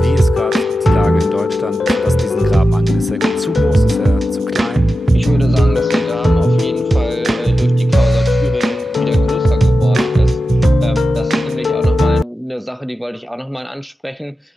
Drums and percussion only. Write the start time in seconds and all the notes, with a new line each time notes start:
0.03 shaker
0.17 kick, closed hi-hat, shaker
0.36 shaker
0.52 finger snap, snare, closed hi-hat, shaker
0.70 shaker
0.86 kick, closed hi-hat
1.03 shaker
1.20 closed hi-hat, shaker
1.38 shaker
1.52 closed hi-hat
1.72 shaker
1.86 finger snap, snare, closed hi-hat, shaker
2.05 shaker
2.19 closed hi-hat, shaker
2.39 shaker
2.53 kick, closed hi-hat, shaker
2.72 shaker
2.87 closed hi-hat, shaker
3.05 shaker
3.21 finger snap, snare, closed hi-hat, shaker
3.39 shaker
3.55 closed hi-hat
3.72 kick, shaker
3.88 closed hi-hat, shaker
4.05 kick, shaker
4.21 closed hi-hat
4.40 shaker
4.55 finger snap, snare, closed hi-hat, shaker
4.74 kick, shaker
4.89 closed hi-hat, shaker
5.08 kick, shaker
5.23 closed hi-hat, shaker
5.41 shaker
5.56 kick, closed hi-hat, shaker
5.75 shaker
5.91 finger snap, snare, closed hi-hat, shaker
6.09 shaker
6.24 kick, closed hi-hat
6.42 shaker
6.59 closed hi-hat, shaker
6.76 shaker
6.91 kick, closed hi-hat
7.11 shaker
7.25 finger snap, snare, closed hi-hat, shaker
7.44 shaker
7.58 closed hi-hat, shaker
7.78 shaker
7.93 kick, closed hi-hat, crash, shaker
8.11 shaker
8.26 closed hi-hat, shaker
8.45 shaker
8.61 finger snap, snare, closed hi-hat, shaker
8.79 shaker
8.94 closed hi-hat
9.12 kick, shaker
9.29 closed hi-hat, shaker
9.45 kick, shaker
9.61 kick, closed hi-hat, shaker
9.81 shaker
9.95 finger snap, snare, closed hi-hat, shaker
10.14 kick, shaker
10.28 closed hi-hat, shaker
10.49 shaker
10.62 kick, closed hi-hat, shaker
10.81 shaker
10.96 closed hi-hat, shaker
11.15 shaker
11.31 finger snap, snare, closed hi-hat, shaker
11.49 shaker
11.64 closed hi-hat
11.82 kick, shaker
11.98 closed hi-hat, shaker
12.16 shaker